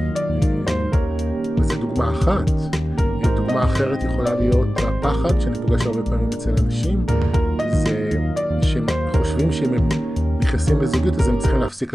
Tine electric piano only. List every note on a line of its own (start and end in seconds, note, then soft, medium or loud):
0.00 0.93 D#3 medium
0.00 0.89 A#3 medium
0.00 0.90 D#4 medium
0.00 0.90 F4 medium
0.00 0.90 F#4 medium
0.92 1.66 D#3 medium
0.92 2.94 A#3 medium
0.92 2.94 D#4 medium
0.92 2.95 G4 medium
0.92 2.95 C#5 medium
3.23 3.97 G#2 medium
3.23 5.25 G#3 medium
3.23 5.25 D#4 medium
3.23 5.26 G4 medium
3.23 5.26 C5 medium
5.28 6.02 A#2 medium
5.28 7.05 A#3 medium
5.28 7.05 F4 soft
5.28 7.06 G#4 soft
5.28 7.06 D5 medium
7.09 7.32 A#3 soft
7.09 7.33 F4 soft
7.09 7.35 G#4 soft
7.09 7.35 D5 soft
7.34 8.08 D#3 medium
7.34 9.10 A#3 medium
7.34 9.11 D#4 medium
7.34 9.10 F4 medium
7.34 9.11 F#4 soft
9.13 9.87 D#3 medium
9.13 10.64 A#3 medium
9.13 10.65 D#4 medium
9.13 10.65 G4 medium
9.13 10.66 C#5 medium
10.67 11.44 A#3 medium
10.67 11.43 D#4 soft
10.67 11.44 G4 soft
10.67 11.45 C#5 medium
11.44 11.69 G#2 medium
11.44 11.69 G#3 medium
11.44 11.69 D#4 medium
11.44 11.69 G4 medium
11.44 11.52 B4 medium
11.52 11.69 C5 medium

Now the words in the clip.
אה, וזו דוגמה אחת. דוגמה אחרת יכולה להיות הפחד, שאני פוגש הרבה פעמים אצל אנשים, זה שהם חושבים שאם הם נכנסים לזוגיות, אז הם צריכים להפסיק